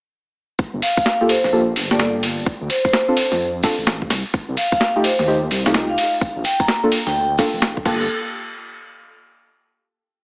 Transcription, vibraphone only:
0, 0, Header, 1, 2, 480
1, 0, Start_track
1, 0, Key_signature, -2, "minor"
1, 0, Tempo, 468750
1, 604, Time_signature, 4, 2, 24, 8
1, 10481, End_track
2, 0, Start_track
2, 0, Title_t, "Vibraphone"
2, 0, Program_c, 0, 11
2, 843, Note_on_c, 0, 77, 81
2, 966, Note_off_c, 0, 77, 0
2, 996, Note_on_c, 0, 77, 78
2, 1052, Note_off_c, 0, 77, 0
2, 1086, Note_on_c, 0, 77, 67
2, 1183, Note_off_c, 0, 77, 0
2, 1323, Note_on_c, 0, 72, 84
2, 1422, Note_off_c, 0, 72, 0
2, 1476, Note_on_c, 0, 72, 66
2, 1532, Note_off_c, 0, 72, 0
2, 1957, Note_on_c, 0, 74, 87
2, 2164, Note_off_c, 0, 74, 0
2, 2764, Note_on_c, 0, 72, 83
2, 2887, Note_off_c, 0, 72, 0
2, 2916, Note_on_c, 0, 72, 82
2, 3575, Note_off_c, 0, 72, 0
2, 4683, Note_on_c, 0, 77, 86
2, 4806, Note_off_c, 0, 77, 0
2, 4838, Note_on_c, 0, 77, 82
2, 4893, Note_off_c, 0, 77, 0
2, 4924, Note_on_c, 0, 77, 72
2, 5022, Note_off_c, 0, 77, 0
2, 5163, Note_on_c, 0, 72, 85
2, 5262, Note_off_c, 0, 72, 0
2, 5316, Note_on_c, 0, 72, 71
2, 5372, Note_off_c, 0, 72, 0
2, 6037, Note_on_c, 0, 77, 81
2, 6093, Note_off_c, 0, 77, 0
2, 6123, Note_on_c, 0, 77, 71
2, 6222, Note_off_c, 0, 77, 0
2, 6603, Note_on_c, 0, 79, 86
2, 6726, Note_off_c, 0, 79, 0
2, 6757, Note_on_c, 0, 82, 89
2, 6964, Note_off_c, 0, 82, 0
2, 7237, Note_on_c, 0, 79, 85
2, 7293, Note_off_c, 0, 79, 0
2, 7324, Note_on_c, 0, 79, 75
2, 7422, Note_off_c, 0, 79, 0
2, 10481, End_track
0, 0, End_of_file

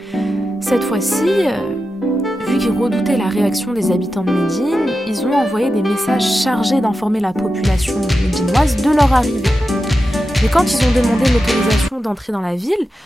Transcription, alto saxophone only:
0, 0, Header, 1, 2, 480
1, 0, Start_track
1, 0, Tempo, 451128
1, 464, Time_signature, 4, 2, 24, 8
1, 12647, End_track
2, 0, Start_track
2, 0, Title_t, "Alto saxophone"
2, 0, Program_c, 0, 65
2, 706, Note_on_c, 0, 67, 82
2, 915, Note_off_c, 0, 67, 0
2, 1186, Note_on_c, 0, 69, 89
2, 1313, Note_off_c, 0, 69, 0
2, 1345, Note_on_c, 0, 72, 83
2, 1523, Note_off_c, 0, 72, 0
2, 2385, Note_on_c, 0, 69, 83
2, 2487, Note_off_c, 0, 69, 0
2, 2545, Note_on_c, 0, 69, 72
2, 2596, Note_off_c, 0, 69, 0
2, 2625, Note_on_c, 0, 67, 81
2, 2727, Note_off_c, 0, 67, 0
2, 2783, Note_on_c, 0, 67, 71
2, 2835, Note_off_c, 0, 67, 0
2, 3103, Note_on_c, 0, 62, 83
2, 3206, Note_off_c, 0, 62, 0
2, 3263, Note_on_c, 0, 62, 71
2, 3315, Note_off_c, 0, 62, 0
2, 4543, Note_on_c, 0, 67, 83
2, 4753, Note_off_c, 0, 67, 0
2, 5022, Note_on_c, 0, 69, 86
2, 5151, Note_off_c, 0, 69, 0
2, 5182, Note_on_c, 0, 72, 88
2, 5362, Note_off_c, 0, 72, 0
2, 5663, Note_on_c, 0, 74, 91
2, 5842, Note_off_c, 0, 74, 0
2, 6222, Note_on_c, 0, 67, 88
2, 6433, Note_off_c, 0, 67, 0
2, 6463, Note_on_c, 0, 64, 80
2, 6566, Note_off_c, 0, 64, 0
2, 6621, Note_on_c, 0, 64, 71
2, 6674, Note_off_c, 0, 64, 0
2, 8380, Note_on_c, 0, 67, 86
2, 8592, Note_off_c, 0, 67, 0
2, 8862, Note_on_c, 0, 69, 90
2, 8991, Note_off_c, 0, 69, 0
2, 9022, Note_on_c, 0, 72, 90
2, 9202, Note_off_c, 0, 72, 0
2, 10062, Note_on_c, 0, 69, 84
2, 10165, Note_off_c, 0, 69, 0
2, 10224, Note_on_c, 0, 69, 78
2, 10275, Note_off_c, 0, 69, 0
2, 10304, Note_on_c, 0, 67, 80
2, 10406, Note_off_c, 0, 67, 0
2, 10463, Note_on_c, 0, 67, 75
2, 10515, Note_off_c, 0, 67, 0
2, 10782, Note_on_c, 0, 62, 85
2, 10885, Note_off_c, 0, 62, 0
2, 10944, Note_on_c, 0, 62, 73
2, 10995, Note_off_c, 0, 62, 0
2, 12223, Note_on_c, 0, 67, 89
2, 12433, Note_off_c, 0, 67, 0
2, 12647, End_track
0, 0, End_of_file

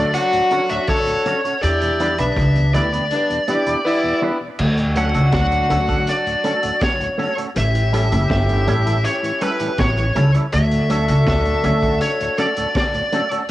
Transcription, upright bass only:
0, 0, Header, 1, 2, 480
1, 0, Start_track
1, 0, Key_signature, 2, "major"
1, 0, Tempo, 741656
1, 1052, Time_signature, 4, 2, 24, 8
1, 8742, End_track
2, 0, Start_track
2, 0, Title_t, "Upright bass"
2, 0, Program_c, 0, 32
2, 0, Note_on_c, 0, 38, 93
2, 80, Note_off_c, 0, 38, 0
2, 1056, Note_on_c, 0, 40, 92
2, 1398, Note_off_c, 0, 40, 0
2, 1417, Note_on_c, 0, 35, 80
2, 1528, Note_off_c, 0, 35, 0
2, 1533, Note_on_c, 0, 37, 91
2, 1761, Note_off_c, 0, 37, 0
2, 1777, Note_on_c, 0, 38, 81
2, 2003, Note_off_c, 0, 38, 0
2, 2974, Note_on_c, 0, 38, 98
2, 3317, Note_off_c, 0, 38, 0
2, 3337, Note_on_c, 0, 37, 82
2, 3448, Note_off_c, 0, 37, 0
2, 3451, Note_on_c, 0, 38, 98
2, 3680, Note_off_c, 0, 38, 0
2, 3696, Note_on_c, 0, 38, 91
2, 3922, Note_off_c, 0, 38, 0
2, 4896, Note_on_c, 0, 33, 97
2, 5237, Note_off_c, 0, 33, 0
2, 5258, Note_on_c, 0, 30, 93
2, 5368, Note_off_c, 0, 30, 0
2, 5373, Note_on_c, 0, 31, 88
2, 5601, Note_off_c, 0, 31, 0
2, 5616, Note_on_c, 0, 33, 99
2, 5842, Note_off_c, 0, 33, 0
2, 6334, Note_on_c, 0, 33, 101
2, 6561, Note_off_c, 0, 33, 0
2, 6576, Note_on_c, 0, 37, 89
2, 6689, Note_off_c, 0, 37, 0
2, 6818, Note_on_c, 0, 38, 108
2, 7158, Note_off_c, 0, 38, 0
2, 7179, Note_on_c, 0, 37, 97
2, 7288, Note_off_c, 0, 37, 0
2, 7293, Note_on_c, 0, 38, 91
2, 7520, Note_off_c, 0, 38, 0
2, 7538, Note_on_c, 0, 38, 92
2, 7762, Note_off_c, 0, 38, 0
2, 8742, End_track
0, 0, End_of_file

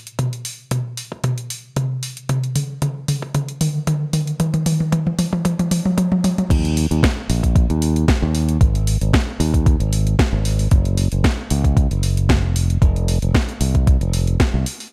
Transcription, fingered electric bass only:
0, 0, Header, 1, 2, 480
1, 0, Start_track
1, 0, Tempo, 526316
1, 173, Time_signature, 4, 2, 24, 8
1, 13613, End_track
2, 0, Start_track
2, 0, Title_t, "Fingered electric bass"
2, 0, Program_c, 0, 33
2, 5932, Note_on_c, 0, 39, 99
2, 6253, Note_off_c, 0, 39, 0
2, 6302, Note_on_c, 0, 39, 87
2, 6388, Note_off_c, 0, 39, 0
2, 6654, Note_on_c, 0, 34, 97
2, 6974, Note_off_c, 0, 34, 0
2, 7022, Note_on_c, 0, 39, 95
2, 7333, Note_off_c, 0, 39, 0
2, 7500, Note_on_c, 0, 39, 98
2, 7811, Note_off_c, 0, 39, 0
2, 7853, Note_on_c, 0, 32, 99
2, 8174, Note_off_c, 0, 32, 0
2, 8221, Note_on_c, 0, 32, 84
2, 8308, Note_off_c, 0, 32, 0
2, 8571, Note_on_c, 0, 39, 98
2, 8893, Note_off_c, 0, 39, 0
2, 8937, Note_on_c, 0, 32, 96
2, 9250, Note_off_c, 0, 32, 0
2, 9418, Note_on_c, 0, 32, 99
2, 9730, Note_off_c, 0, 32, 0
2, 9774, Note_on_c, 0, 30, 100
2, 10094, Note_off_c, 0, 30, 0
2, 10146, Note_on_c, 0, 30, 83
2, 10230, Note_off_c, 0, 30, 0
2, 10496, Note_on_c, 0, 37, 100
2, 10815, Note_off_c, 0, 37, 0
2, 10864, Note_on_c, 0, 30, 95
2, 11340, Note_off_c, 0, 30, 0
2, 11340, Note_on_c, 0, 29, 97
2, 11652, Note_off_c, 0, 29, 0
2, 11692, Note_on_c, 0, 29, 99
2, 12013, Note_off_c, 0, 29, 0
2, 12061, Note_on_c, 0, 29, 82
2, 12148, Note_off_c, 0, 29, 0
2, 12409, Note_on_c, 0, 36, 100
2, 12732, Note_off_c, 0, 36, 0
2, 12777, Note_on_c, 0, 29, 95
2, 13090, Note_off_c, 0, 29, 0
2, 13260, Note_on_c, 0, 36, 91
2, 13347, Note_off_c, 0, 36, 0
2, 13613, End_track
0, 0, End_of_file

